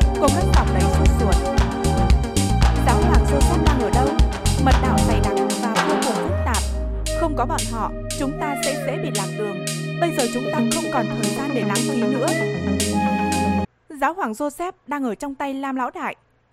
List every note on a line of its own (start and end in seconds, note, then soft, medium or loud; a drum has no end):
0.00 0.10 G3 medium
0.00 0.51 A#3 medium
0.00 0.51 C#4 medium
0.00 0.51 F4 medium
0.00 0.51 G4 medium
0.00 6.29 G5 medium
0.00 kick loud
0.00 closed hi-hat medium
0.15 0.23 A#3 loud
0.15 closed hi-hat soft
0.28 0.37 G2 loud
0.28 0.33 C#4 medium
0.28 open hi-hat loud
0.41 0.80 C#2 loud
0.41 0.49 G3 medium
0.41 closed hi-hat soft
0.54 1.03 A#3 medium
0.54 1.03 C#4 medium
0.54 0.59 D#4 loud
0.54 1.03 F4 medium
0.54 1.04 G4 medium
0.54 kick loud
0.54 clap loud
0.54 closed hi-hat medium
0.67 0.75 C#4 loud
0.67 closed hi-hat soft
0.80 0.90 D#2 medium
0.80 0.88 G3 loud
0.80 open hi-hat medium
0.93 1.26 D#2 medium
0.93 1.05 A#3 medium
0.93 closed hi-hat soft
1.06 1.29 A#3 loud
1.06 1.14 C#4 medium
1.06 1.29 C#4 medium
1.06 1.29 F4 medium
1.06 1.30 G4 loud
1.06 kick loud
1.06 closed hi-hat medium
1.19 1.27 G3 loud
1.19 closed hi-hat soft
1.32 1.37 A#3 medium
1.32 1.68 A#3 loud
1.32 1.69 C#4 medium
1.32 1.69 F4 medium
1.32 1.69 G4 loud
1.32 kick medium
1.32 open hi-hat medium
1.45 1.53 C#4 medium
1.45 muted fingered electric bass stroke soft
1.45 closed hi-hat soft
1.58 1.68 A#1 medium
1.58 1.70 G3 loud
1.58 kick loud
1.58 clap loud
1.58 closed hi-hat medium
1.71 2.09 A#3 medium
1.71 1.79 A#3 loud
1.71 2.09 C#4 medium
1.71 2.09 F4 medium
1.71 2.09 G4 medium
1.71 closed hi-hat soft
1.84 1.94 D#2 medium
1.84 1.92 C#4 medium
1.84 open hi-hat medium
1.97 2.07 A#1 medium
1.97 2.09 G3 medium
1.97 closed hi-hat soft
2.10 2.20 C#2 medium
2.10 2.18 G#3 medium
2.10 kick loud
2.10 closed hi-hat medium
2.23 2.31 A#3 loud
2.23 closed hi-hat soft
2.36 2.46 G2 loud
2.36 2.41 C#4 medium
2.36 open hi-hat loud
2.49 2.88 A#1 loud
2.49 2.57 G#3 medium
2.49 closed hi-hat soft
2.62 3.11 A#3 medium
2.62 3.12 D#4 medium
2.62 3.12 E4 medium
2.62 2.68 E4 loud
2.62 3.12 G#4 medium
2.62 kick loud
2.62 clap loud
2.62 closed hi-hat medium
2.76 2.84 C#4 loud
2.76 closed hi-hat soft
2.88 2.98 C#2 loud
2.88 2.97 G#3 loud
2.88 open hi-hat medium
3.02 3.35 C#2 loud
3.02 3.14 A#3 medium
3.02 closed hi-hat soft
3.14 3.38 A#3 loud
3.14 3.23 C#4 medium
3.14 3.38 D#4 medium
3.14 3.38 E4 medium
3.14 3.38 G#4 loud
3.14 kick loud
3.14 closed hi-hat medium
3.28 3.36 G#3 loud
3.28 closed hi-hat soft
3.40 3.60 C#2 medium
3.40 3.77 A#3 loud
3.40 3.46 A#3 medium
3.40 3.77 D#4 medium
3.40 3.77 E4 medium
3.40 3.77 G#4 loud
3.40 kick medium
3.40 open hi-hat medium
3.54 3.62 C#4 medium
3.54 closed hi-hat soft
3.67 3.76 A#2 medium
3.67 3.79 G#3 loud
3.67 kick loud
3.67 clap loud
3.67 closed hi-hat medium
3.79 4.17 A#3 medium
3.79 3.88 A#3 loud
3.79 4.18 D#4 medium
3.79 4.18 E4 medium
3.79 4.18 G#4 medium
3.79 closed hi-hat soft
3.93 4.03 C#2 loud
3.93 4.01 C#4 medium
3.93 open hi-hat medium
4.06 4.18 G#3 medium
4.06 closed hi-hat soft
4.19 4.27 F3 medium
4.19 kick loud
4.19 closed hi-hat medium
4.32 4.40 G3 loud
4.32 clap soft
4.32 closed hi-hat soft
4.45 4.55 F1 loud
4.45 4.50 G#3 medium
4.45 open hi-hat loud
4.58 4.99 D#2 loud
4.58 4.66 F3 medium
4.58 closed hi-hat soft
4.71 5.20 G#3 medium
4.71 4.76 C4 loud
4.71 5.21 C4 medium
4.71 5.21 D#4 medium
4.71 5.21 G4 medium
4.71 kick loud
4.71 clap loud
4.71 closed hi-hat medium
4.84 4.92 G#3 loud
4.84 closed hi-hat soft
4.97 5.07 F1 medium
4.97 5.05 F3 loud
4.97 open hi-hat medium
5.10 5.24 F1 medium
5.10 5.22 G3 medium
5.10 closed hi-hat soft
5.23 5.31 G#3 medium
5.23 5.46 G#3 loud
5.23 5.47 C4 medium
5.23 5.47 D#4 medium
5.23 5.47 G4 loud
5.23 closed hi-hat medium
5.37 5.45 F3 loud
5.37 closed hi-hat soft
5.50 5.54 G3 medium
5.50 open hi-hat loud
5.63 5.71 G#3 medium
5.63 closed hi-hat soft
5.75 5.87 F3 loud
5.75 5.87 G#3 medium
5.75 5.87 C4 medium
5.75 5.87 D#4 medium
5.75 5.87 G4 medium
5.75 clap loud
5.75 closed hi-hat medium
5.89 5.97 G3 loud
5.89 6.12 G#3 medium
5.89 6.12 C4 medium
5.89 6.12 D#4 medium
5.89 6.12 A#4 medium
5.89 closed hi-hat soft
6.02 6.10 G#3 medium
6.02 open hi-hat medium
6.15 6.27 F3 medium
6.15 6.26 G#3 medium
6.15 6.26 C4 medium
6.15 6.26 D#4 medium
6.15 6.27 G4 loud
6.15 closed hi-hat soft
6.27 8.07 G#2 medium
6.27 8.07 A#3 medium
6.27 8.07 C4 medium
6.27 8.08 D#4 medium
6.27 8.08 G4 medium
6.27 13.65 D#5 medium
6.27 6.43 D#5 medium
6.27 sub drop medium
6.54 open hi-hat medium
7.06 7.21 D#5 medium
7.06 open hi-hat medium
7.58 open hi-hat medium
8.10 10.42 D#3 medium
8.10 10.42 A#3 medium
8.10 10.42 C#4 medium
8.10 10.43 F4 medium
8.10 10.43 G4 medium
8.10 open hi-hat medium
8.37 8.89 F5 medium
8.63 open hi-hat loud
9.15 open hi-hat medium
9.67 open hi-hat medium
10.19 open hi-hat medium
10.44 12.50 C#3 medium
10.44 10.53 G#3 medium
10.44 12.51 A#3 medium
10.44 12.51 D#4 medium
10.44 12.51 E4 medium
10.44 12.51 G#4 medium
10.44 10.60 D#5 medium
10.58 10.66 A#3 loud
10.71 10.76 C#4 medium
10.71 open hi-hat loud
10.84 10.92 G#3 medium
10.84 11.00 D#5 medium
10.97 11.02 E4 loud
11.10 11.18 C#4 loud
11.23 11.31 G#3 loud
11.23 open hi-hat medium
11.36 11.48 A#3 medium
11.50 11.58 C#4 medium
11.63 11.71 G#3 loud
11.75 11.81 A#3 medium
11.75 open hi-hat medium
11.89 11.97 C#4 medium
12.02 12.14 G#3 loud
12.15 12.23 A#3 medium
12.28 12.36 C#4 medium
12.28 12.43 E5 medium
12.28 open hi-hat medium
12.41 12.53 G#3 medium
12.53 13.65 F2 medium
12.53 12.62 F3 medium
12.53 13.65 G3 medium
12.53 13.65 G#3 medium
12.53 13.65 C4 medium
12.53 13.65 D#4 medium
12.67 12.75 G3 loud
12.80 12.85 G#3 medium
12.80 open hi-hat loud
12.93 13.01 F3 medium
12.93 13.65 G#5 loud
13.06 13.11 C4 loud
13.19 13.27 G#3 loud
13.31 13.40 F3 loud
13.31 open hi-hat medium
13.45 13.57 G3 medium
13.58 13.65 G#3 medium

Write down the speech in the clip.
cô cất giọng đầy sốt ruột. Giáo hoàng Joseph đang ở đâu? Mật đạo dày đặc và vô cùng phức tạp. Không có bọn họ, chúng ta sẽ dễ bị lạc đường. Bây giờ chúng ta không còn thời gian để lãng phí nữa. Giáo hoàng Joseph đang ở trong tay Lam Lão Đại.